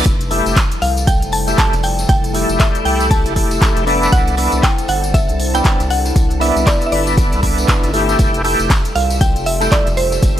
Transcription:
0.06 F1 F3 G3 E4 A4 A5, kick, closed hi-hat, tambourine
0.21 closed hi-hat, tambourine
0.31 A3 E4 G4, open hi-hat, tambourine
0.46 F1, closed hi-hat, tambourine
0.56 kick, snare, clap, closed hi-hat, tambourine
0.72 closed hi-hat, tambourine
0.82 C2 F5, open hi-hat, tambourine
0.97 closed hi-hat, tambourine
1.07 G5, kick, closed hi-hat, tambourine
1.22 F1, closed hi-hat, tambourine
1.32 A5, open hi-hat, tambourine
1.47 A3 E4 G4, closed hi-hat, tambourine
1.58 A5, kick, snare, clap, closed hi-hat, tambourine
1.73 F1, snare, closed hi-hat, tambourine
1.83 G5, open hi-hat, tambourine
1.98 snare, closed hi-hat, tambourine
2.09 F1 G5, kick, closed hi-hat, tambourine
2.24 closed hi-hat, tambourine
2.33 A3 E4 G4, open hi-hat, tambourine
2.49 F1, closed hi-hat, tambourine
2.59 E5, kick, snare, clap, closed hi-hat, tambourine
2.75 closed hi-hat, tambourine
2.85 C2 G5, open hi-hat
3.00 closed hi-hat, tambourine
3.11 A5, kick, closed hi-hat, tambourine
3.26 F1, snare, closed hi-hat, tambourine
3.36 A3 E4 G4, kick, open hi-hat, tambourine
3.51 closed hi-hat, tambourine
3.61 kick, snare, clap, closed hi-hat, tambourine
3.76 F1, snare, closed hi-hat, tambourine
3.86 B3 D4 E4, open hi-hat, tambourine
4.02 closed hi-hat, tambourine
4.12 C2 G3 D4 C5 F#5, kick, closed hi-hat, tambourine
4.28 closed hi-hat, tambourine
4.37 B3 D4 E4, open hi-hat, tambourine
4.52 C2, closed hi-hat, tambourine
4.63 G5, kick, snare, clap, closed hi-hat, tambourine
4.78 closed hi-hat, tambourine
4.88 G1 F#5, open hi-hat, tambourine
5.04 closed hi-hat, tambourine
5.14 E5, kick, closed hi-hat, tambourine
5.29 C2, closed hi-hat, tambourine
5.39 open hi-hat, tambourine
5.54 B3 D4 E4 G5, closed hi-hat, tambourine
5.64 kick, snare, clap, closed hi-hat, tambourine
5.80 C2, snare, closed hi-hat, tambourine
5.90 F#5, open hi-hat, tambourine
6.05 snare, closed hi-hat, tambourine
6.16 C2 B4, kick, closed hi-hat, tambourine
6.30 closed hi-hat, tambourine
6.40 B3 D4 E4 E5, open hi-hat, tambourine
6.56 C2, closed hi-hat, tambourine
6.66 D5, kick, snare, clap, closed hi-hat, tambourine
6.81 closed hi-hat, tambourine
6.86 E5
6.92 G1 D5, open hi-hat
7.07 closed hi-hat, tambourine
7.17 kick, closed hi-hat, tambourine
7.32 C2, snare, closed hi-hat, tambourine
7.42 B3 D4 E4, kick, open hi-hat, tambourine
7.57 closed hi-hat, tambourine
7.68 kick, snare, clap, closed hi-hat, tambourine
7.83 G1, snare, closed hi-hat, tambourine
7.93 A3 E4 G4, open hi-hat, tambourine
8.09 closed hi-hat, tambourine
8.19 F1 G3 F4 G4 A4 E6, kick, closed hi-hat, tambourine
8.34 closed hi-hat, tambourine
8.44 A3 E4 G4, open hi-hat, tambourine
8.60 F1, closed hi-hat, tambourine
8.70 kick, snare, clap, closed hi-hat, tambourine
8.85 closed hi-hat, tambourine
8.95 C2 F5, open hi-hat, tambourine
9.10 closed hi-hat, tambourine
9.21 G5, kick, closed hi-hat, tambourine
9.36 F1, closed hi-hat, tambourine
9.46 E5, open hi-hat, tambourine
9.61 A3 E4 G4, closed hi-hat, tambourine
9.72 D5, kick, snare, clap, closed hi-hat, tambourine
9.86 F1, snare, closed hi-hat, tambourine
9.97 C5, open hi-hat, tambourine
10.12 snare, closed hi-hat, tambourine
10.22 F1 G4, kick, closed hi-hat, tambourine

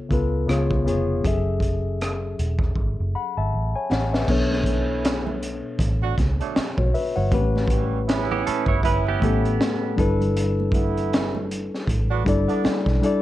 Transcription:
Already playing: C#3 B3 F4 A4 C#5
0.09 C#2 C#3 B3 F4 A4, kick, closed hi-hat
0.13 B4
0.47 C#2 C#3 B3 F4 G#4, cross-stick, closed hi-hat
0.51 C#5
0.71 kick, cross-stick
0.85 F1 C#3 B3 F4 G#4, closed hi-hat
0.89 C#5
1.23 F#1 F#3 C#4 G#4 A4, kick, closed hi-hat
1.27 E5
1.60 kick, closed hi-hat
2.01 cross-stick, closed hi-hat
2.39 E1, closed hi-hat
2.59 kick, cross-stick
2.76 G#1, kick
3.00 F#1
3.15 F#5 B5
3.37 G#1 E5 A5
3.54 A1
3.75 C#5 G#5
3.91 A1 C#5 F#5, snare
4.13 B4 E5, snare
4.27 B1 B2 B3 D4 A4, kick, crash, muted conga
4.31 C#5
4.51 snare, high conga
4.64 E3 A3 C#4 E4, kick, closed hi-hat, high conga
5.05 snare, closed hi-hat
5.27 high conga, low conga
5.43 closed hi-hat
5.79 A1, kick, closed hi-hat
6.02 F#3 D4 F#4
6.18 C#2, kick, snare, closed hi-hat, high conga
6.40 D3 F#3 A3 D4, closed hi-hat
6.56 muted fingered electric bass stroke, snare, closed hi-hat, muted conga, high conga
6.78 B1 F#4 C#5, kick, muted conga
6.94 B4 E5, open hi-hat
7.16 G1 C#5 F#5, low conga
7.30 A1 A2 A3 C4 G4 B4, kick, closed hi-hat, muted conga
7.39 C#4
7.56 snare, high conga
7.68 C#3 E3 G3 C#4, kick, closed hi-hat, high conga
8.08 E3 B3 C#4 E4, snare, closed hi-hat, muted conga
8.32 B3 G4, high conga, low conga
8.47 C#4 A4, muted fingered electric bass stroke, closed hi-hat
8.66 G1 E4 C#5, kick
8.83 E3 B3 C#4 E4 B4, kick, closed hi-hat, muted conga
9.07 B3 G4, muted conga
9.20 A1 A2 A3 B3 G4 A4, kick, closed hi-hat, high conga
9.28 C#4
9.45 closed hi-hat
9.61 snare, closed hi-hat, muted conga, high conga
9.96 G1 G3 D4 E4 A4, kick, closed hi-hat
10.00 B4
10.21 closed hi-hat, low conga
10.37 closed hi-hat, muted conga
10.60 muted conga, high conga
10.72 E3 A3 B3 E4, kick, closed hi-hat, high conga
10.97 closed hi-hat
11.13 snare, closed hi-hat, muted conga
11.35 muted conga, high conga, low conga
11.51 closed hi-hat
11.74 snare
11.87 A1, kick, closed hi-hat, muted conga
12.10 F#3 B3 D4 F#4
12.25 G1 G3 D4 E4 A4, kick, closed hi-hat, high conga
12.29 D5
12.48 D3 A3 B3 D4, closed hi-hat
12.64 muted fingered electric bass stroke, snare, closed hi-hat, muted conga, high conga
12.86 B1, kick, snare, muted conga
13.01 G3 D4 E4 A4, closed hi-hat
13.06 D5

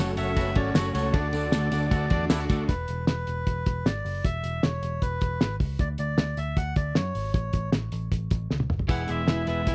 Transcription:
Already playing: F#1 F#3 C#4 F#4 A4 C#5 F#5 C#6
0.00 A3 C#4 F#4 C#5
0.17 F#1 A3 C#4 F#4 A4 C#5 E5, ride, tambourine
0.36 F#1 F#3 A3 C#4 F#4 A4 B4, kick, ride, tambourine
0.55 G#1 A3 C#4 F#4 A4 C#5 D5, kick, ride
0.74 F#1 F#3 A3 C#4 F#4 A4 C#5, snare, ride, tambourine
0.94 C#2 A3 C#4 F#4 A4 C#5, ride, tambourine
1.12 D2 D3 A3 D4 F#4 A4 D5 D6, kick, ride, tambourine
1.32 D2 A3 D4 F#4 A4 D5, ride, tambourine
1.51 D2 D3 A3 D4 F#4 A4 D5, snare, ride, tambourine
1.70 D2 A3 D4 F#4 A4 D5, snare, ride, tambourine
1.90 D2 D3 A3 D4 F#4 A4 E5, kick, ride, tambourine
2.10 E2 A3 D4 F#4 A4 D5, kick, ride
2.28 D2 D3 A3 D4 E4 F#4 A4 D5, snare, ride, tambourine
2.40 F#4
2.48 D2 A3 D4 F#4 A4 D5, kick, ride, tambourine
2.68 E1 B4, kick, closed hi-hat
2.88 E1, closed hi-hat
3.07 E1 B4, snare, closed hi-hat
3.27 E1, closed hi-hat
3.47 E1, kick, closed hi-hat
3.66 E1, kick, closed hi-hat
3.85 G#1 D5, snare, closed hi-hat
4.05 F#1, open hi-hat
4.25 E1 E5, kick, closed hi-hat
4.43 E1, closed hi-hat
4.63 E1 C#5, snare, closed hi-hat
4.83 E1, closed hi-hat
5.02 E1 B4, kick, closed hi-hat
5.21 E1, kick, closed hi-hat
5.41 G#1, snare, closed hi-hat
5.60 C#2, kick, open hi-hat
5.79 D2 D5, kick, closed hi-hat
5.98 D2 D5, closed hi-hat
6.18 D2, snare, closed hi-hat
6.37 D2 E5, closed hi-hat
6.57 D2 F#5, kick, closed hi-hat
6.76 D2 D5, kick, closed hi-hat
6.95 F#2 C#5, snare, closed hi-hat
7.15 G#1, open hi-hat
7.34 A1 C#5, kick, closed hi-hat
7.53 A1, kick, closed hi-hat
7.72 A1, snare, closed hi-hat
7.92 A1, closed hi-hat
8.12 A1, kick, closed hi-hat
8.31 A1, kick, closed hi-hat
8.50 C#2, snare
8.60 high tom
8.70 F#1, mid tom
8.79 floor tom
8.88 E1 E3 G#3 B3 E4 G#4 B4 F#5, kick, splash
9.07 E1 G#3 B3 E4 G#4 D5 E5, closed hi-hat
9.26 E1 E3 G#3 B3 E4 G#4 B4, snare, closed hi-hat
9.45 E1 G#3 B3 E4 G#4 B4 E5, closed hi-hat
9.66 E1 E3 G#3 B3 E4 G#4 B4, kick, closed hi-hat

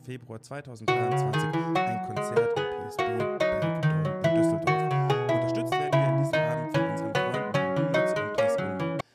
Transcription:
Already playing: B2 D#3 B3
0.88 B2 F#4
1.11 C#3
1.33 D#3 G#4
1.53 E3
1.75 F#3 F#4
2.17 G#3
2.36 A#3 A#4
2.56 B3 G#4
2.99 A#3 F#4
3.20 G#3
3.40 F#3 D#4
3.62 E3
3.83 D#3
4.05 F#3
4.24 E3 E4
4.67 D#3 F#4
4.91 C#3
5.10 B2 G#4
5.29 E4
5.72 F#4
5.92 C#3 E4
6.33 D#3 D#4
6.74 E3 C#4
7.15 F#3 B3
7.34 G#3
7.54 F#3 C#4
7.76 E3
7.94 F#3 D#4
8.16 G#3
8.38 A#3 C#4
8.58 F#3
8.80 E3

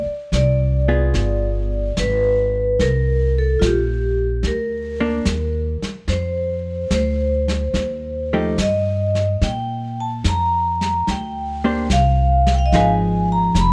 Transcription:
Already playing: D5
0.06 muted upright bass stroke
0.32 C2 D5, snare, hi-hat pedal
0.88 B3 F4 G#4
1.14 G1, brush sweep, snare
1.97 G#1 B4, snare, hi-hat pedal
2.79 C2 A#4, brush sweep, snare
3.38 A4
3.59 A#1 F4, snare, hi-hat pedal
3.67 G4
4.43 D2, brush sweep, snare
4.47 A#4
5.00 A#3 D4
5.25 D#2, snare, hi-hat pedal
5.82 muted upright bass stroke, snare
6.08 F2 C5, brush sweep, snare
6.90 D2 C5, snare, hi-hat pedal
7.48 snare
7.73 D#2, brush sweep, snare
8.33 F3 A3 D#4 G4
8.58 G2 D#5, snare, hi-hat pedal
9.15 snare
9.41 A#2 G5, brush sweep, snare
10.00 A5
10.24 F2 A#5, snare, hi-hat pedal
10.81 snare
11.07 D2 G5, brush sweep, snare
11.64 A#3 D4 G4 C5
11.90 C2 F5, snare, hi-hat pedal
12.47 snare
12.54 G5
12.59 F5
12.66 D#5
12.72 G#1 F3 D#4 G#4 B4 F5 G#5, brush sweep, snare
13.32 A#5
13.54 F1, snare, hi-hat pedal
13.60 B5

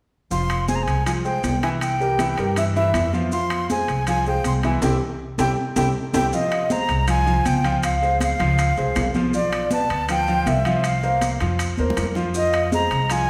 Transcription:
0.31 F1 F3 F4 F5 C6, high conga, maracas
0.50 high conga, high timbale, maracas
0.68 G#3 G#4 C5 G#5, high conga, maracas
0.75 A#5
0.83 C2 G#5
0.88 high conga, high timbale, maracas
1.06 F3 F4 F5 G#5, high conga, high timbale, maracas
1.25 G#3 G#4 C5 G5, high conga, maracas
1.43 C2, high conga, high timbale, low timbale, maracas
1.63 E3 E4 E5 G#5, high timbale, maracas
1.81 G5, high conga, high timbale, maracas
2.00 G3 G4 A#4, high conga, maracas
2.19 E3 E4 E5, high conga, high timbale, maracas
2.38 G2 G3 G4 A#4, high conga, high timbale, maracas
2.56 E3 E4 E5, high conga, high timbale, maracas
2.75 E3 E4 E5, high conga, maracas
2.94 F2, high conga, high timbale, low timbale, maracas
3.13 F3 F4 F5, high conga, maracas
3.32 F3 F4 F5 C6, high conga, maracas
3.50 high conga, high timbale, maracas
3.70 G#3 G#4 C5 G#5, high conga, maracas
3.88 C2, high conga, high timbale, maracas
4.07 F3 F4 F5 G#5, high conga, high timbale, maracas
4.26 G#3 G#4 C5 G5, high conga, maracas
4.44 C2 C6, high conga, high timbale, maracas
4.63 E3 E4 E5 G#5, high conga, high timbale, maracas
4.82 C2 C4 E4 G4 G5, high conga, high timbale, maracas
5.38 C2 C4 E4 G4 G5, high conga, high timbale, maracas
5.76 C2 C4 E4 G4 G5, high conga, high timbale, maracas
6.13 C2 C4 E4 G4 G5, high conga, high timbale, maracas
6.32 F3 F4 D#5 F5, high conga, maracas
6.51 high conga, high timbale, maracas
6.70 G#3 G#4 C5 A#5, high conga, maracas
6.89 C2, high conga, high timbale, maracas
7.07 F3 F4 F5 G#5, high conga, high timbale, maracas
7.26 F3 F4 F5, high conga, maracas
7.45 C#2 G5, high conga, high timbale, maracas
7.64 F3 F4 F5, high timbale, maracas
7.83 F5, high conga, high timbale, maracas
8.02 G#3 G#4 C5, high conga, maracas
8.20 F5, high conga, high timbale, maracas
8.39 C#2 F3 F4 F5, high conga, high timbale, maracas
8.58 high conga, high timbale, maracas
8.77 C2 G#3 G#4 C5, high conga, maracas
8.96 B1, high conga, high timbale, low timbale, maracas
9.14 F3 F4 F5, high conga, maracas
9.33 F3 F4 D5 F5, high conga, maracas
9.52 high conga, high timbale, maracas
9.71 B3 B4 D5 A5, high conga, maracas
9.90 D2, high conga, high timbale, maracas
10.09 F3 F4 F5 G5, high conga, high timbale, maracas
10.28 F3 F4 F5, high conga, maracas
10.46 C2 E5, high conga, high timbale, low timbale, maracas
10.65 F3 F4 F5, high timbale, maracas
10.84 F5, high conga, high timbale, maracas
11.03 A#3 A#4 C5, high conga, maracas
11.21 high conga, high timbale, maracas
11.40 F2 F3 F4 F5, high conga, high timbale, maracas
11.59 high conga, high timbale, maracas
11.77 D#2 A#3 A#4 C5, high conga, maracas
11.90 low conga
11.97 F2, high timbale, low timbale, maracas
12.03 low conga
12.15 F3 F4 F5, low conga, maracas
12.34 F3 F4 D#5 F5, high conga, maracas
12.53 high conga, high timbale, maracas
12.72 G#3 G#4 C5 A#5, high conga, maracas
12.91 C2, high conga, high timbale, maracas
13.10 F3 F4 F5 G#5, high conga, high timbale, maracas

